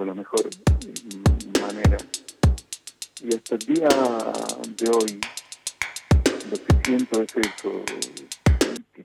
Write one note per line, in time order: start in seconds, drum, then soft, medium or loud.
0.37 closed hi-hat medium
0.52 closed hi-hat soft
0.67 kick loud
0.67 closed hi-hat medium
0.82 closed hi-hat soft
0.96 closed hi-hat medium
1.11 closed hi-hat soft
1.26 kick loud
1.26 closed hi-hat medium
1.40 closed hi-hat soft
1.55 snare loud
1.55 closed hi-hat medium
1.70 closed hi-hat soft
1.84 kick loud
1.84 closed hi-hat soft
1.99 closed hi-hat soft
2.14 closed hi-hat medium
2.29 closed hi-hat soft
2.43 kick loud
2.43 closed hi-hat medium
2.58 closed hi-hat soft
2.73 closed hi-hat medium
2.87 closed hi-hat soft
3.02 closed hi-hat medium
3.17 closed hi-hat soft
3.31 closed hi-hat medium
3.46 closed hi-hat soft
3.61 closed hi-hat medium
3.76 closed hi-hat soft
3.90 snare loud
3.90 closed hi-hat medium
4.05 closed hi-hat soft
4.20 closed hi-hat soft
4.35 closed hi-hat soft
4.38 closed hi-hat soft
4.42 closed hi-hat soft
4.46 closed hi-hat soft
4.49 closed hi-hat medium
4.64 closed hi-hat soft
4.79 closed hi-hat medium
4.86 closed hi-hat medium
4.93 closed hi-hat medium
5.00 closed hi-hat medium
5.08 closed hi-hat loud
5.23 finger snap medium
5.23 closed hi-hat soft
5.37 closed hi-hat medium
5.52 closed hi-hat soft
5.67 closed hi-hat medium
5.82 finger snap medium
5.82 closed hi-hat soft
5.96 closed hi-hat medium
6.11 kick loud
6.11 closed hi-hat soft
6.26 finger snap medium
6.26 snare loud
6.26 closed hi-hat medium
6.40 closed hi-hat soft
6.55 closed hi-hat soft
6.70 kick loud
6.70 closed hi-hat soft
6.85 finger snap medium
6.85 closed hi-hat medium
6.99 closed hi-hat soft
7.14 closed hi-hat medium
7.29 closed hi-hat soft
7.43 finger snap medium
7.43 closed hi-hat loud
7.58 closed hi-hat soft
7.88 finger snap soft
7.88 closed hi-hat medium
8.02 closed hi-hat medium
8.17 closed hi-hat soft
8.32 closed hi-hat medium
8.46 finger snap soft
8.46 kick loud
8.46 closed hi-hat soft
8.61 snare loud
8.61 closed hi-hat loud